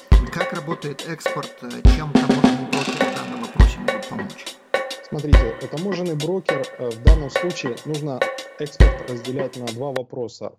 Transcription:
0.12 kick, cross-stick, closed hi-hat
0.40 closed hi-hat, cowbell
0.55 closed hi-hat
0.82 closed hi-hat
0.99 closed hi-hat
1.26 closed hi-hat, cowbell
1.43 closed hi-hat
1.71 closed hi-hat
1.85 kick, snare
2.15 snare
2.29 snare
2.44 snare
2.72 crash, vibraslap
3.01 closed hi-hat, cowbell
3.16 closed hi-hat
3.43 closed hi-hat
3.60 kick, cross-stick, closed hi-hat
3.88 closed hi-hat, cowbell
4.03 closed hi-hat
4.30 closed hi-hat
4.46 closed hi-hat
4.74 closed hi-hat, cowbell
4.91 closed hi-hat
5.19 closed hi-hat
5.33 kick, cross-stick, closed hi-hat, cowbell
5.61 closed hi-hat
5.77 closed hi-hat
6.06 closed hi-hat
6.20 closed hi-hat
6.48 closed hi-hat, cowbell
6.64 closed hi-hat
6.91 closed hi-hat
7.07 kick, cross-stick, closed hi-hat
7.35 closed hi-hat, cowbell
7.50 closed hi-hat
7.77 closed hi-hat
7.94 closed hi-hat
8.22 closed hi-hat, cowbell
8.38 closed hi-hat
8.66 closed hi-hat
8.80 kick, cross-stick, closed hi-hat, cowbell
9.08 closed hi-hat
9.25 closed hi-hat
9.53 closed hi-hat
9.67 closed hi-hat

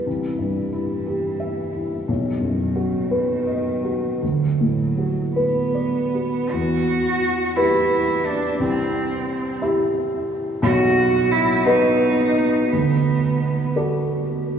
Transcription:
0.04 C2 E3
0.38 G2
0.73 E4
1.06 G4
1.40 E5
1.73 E4
2.08 B1 D#3
2.41 F#2
2.76 F#4
3.11 B4
3.47 D#5
3.84 F#4
4.21 D2 F#3
4.60 A2
4.98 F#4
5.34 B3 B4
5.75 D5
6.14 F#4
6.51 E2 F#4
7.56 E4 G4 B4
8.25 D4
8.60 C2 C4
9.62 E4 G4 E5
10.62 B1 F#4
11.31 E4
11.65 D#4 F#4 B4 D#5
12.70 D2 B3
13.76 F#4 A4 D5

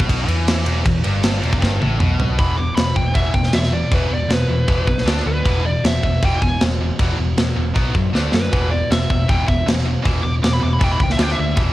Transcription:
Already playing: B1 B2
0.00 kick
0.09 kick, ride
0.27 E2 E3, ride
0.48 snare, ride
0.65 E1 E2, ride
0.85 E1 E2, kick, ride
1.04 G1 G2, ride
1.23 snare, ride
1.42 E1 E2, ride
1.53 kick
1.60 G1 G2, kick, snare
1.80 A1 A2, high tom
2.00 B1 B2, mid tom
2.20 floor tom
2.37 E1 E2 B2 E3 B5, kick, crash
2.56 E2 B2 D6
2.75 E1 E2 B2 B5, snare, crash
2.95 E1 E2 B2 G5, kick
3.14 E1 E2 B2 E3 E5, kick, crash
3.34 E1 E2 B2 G5, kick
3.44 snare
3.53 E1 E2 B2 E5, snare, crash
3.63 snare
3.72 E2 B2 D5
3.92 E1 E2 B2 E3 B4, kick, crash
4.10 E1 E2 B2
4.14 D5
4.28 E1 E2 B2, snare, crash
4.33 B4
4.48 E1 E2 B2
4.68 E1 E2 B2 E3, kick, crash
4.87 B1 E2 B2, kick
4.98 snare
5.05 D2 D3 A3 D4, snare, crash
5.18 snare
5.26 D2 D3 A3 B4
5.44 E1 E2 B2 E3, kick, crash
5.65 E2 B2 D5
5.84 E1 E2 B2 E5, snare, crash
6.03 E1 E2 B2, kick
6.23 E1 E2 B2 E3 G5, kick, crash
6.42 E1 E2 B2 G#5, kick
6.61 E1 E2 B2, snare, crash
6.81 E2 B2
6.99 E1 E2 B2 E3, kick, crash
7.18 E1 E2 B2
7.37 E1 E2 B2, snare, crash
7.56 E1 E2 B2
7.74 B1 B2 F#3 B3, kick, crash
7.94 F#2 B2 F#3, kick
8.13 D2 D3 A3 D4, snare
8.33 F#2 D3 A3 B4, snare
8.52 E1 E2 B2 E3, kick, crash
8.71 E2 B2 D5
8.90 E1 E2 B2 E5, snare, crash
9.10 E1 E2 B2, kick
9.28 E1 E2 B2 E3 G5, kick, crash
9.47 E1 E2 B2 E5, kick
9.66 E1 E2 B2, snare, crash
9.79 snare
9.86 E2 B2
10.03 E1 E2 B2 E3, kick, crash
10.23 E1 E2 B2 D6
10.43 E1 E2 B2 D6, snare, crash
10.53 B5
10.61 E1 E2 B2 D6
10.73 B5
10.79 E1 E2 B2 E3, kick, crash
10.84 G5
10.92 B5
10.99 C#2 E2 B2, kick
11.03 G5
11.10 E5, snare
11.17 D2 D3 A3 D4, snare, crash
11.22 G5
11.29 E5, snare
11.36 D2 D3 A3 E5
11.55 E1 E2 B2 E3, kick, crash

